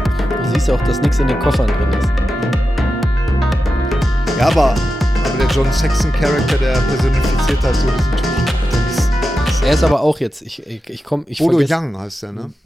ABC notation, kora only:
X:1
M:4/4
L:1/16
Q:"Swing 16ths" 1/4=121
K:Fm
V:1 name="Kora"
F z F z f z F z F =B z =D z F z =d | F z F z f z F z F c z E z F z e | F z F z f z F z F c z E z F z e | F z F z f z F z F c z E z F z e |
F z F z f z F z F =B z =D z F z =d |]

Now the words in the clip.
Du siehst auch, dass nichts in den Koffern drin ist. Ja, aber, aber der John Saxon-Charakter, der personifiziert halt so diesen typischen Kapitalisten, weißt du? Er ist aber auch jetzt, ich, ich, ich komme, ich Bodo Young heißt der, ne?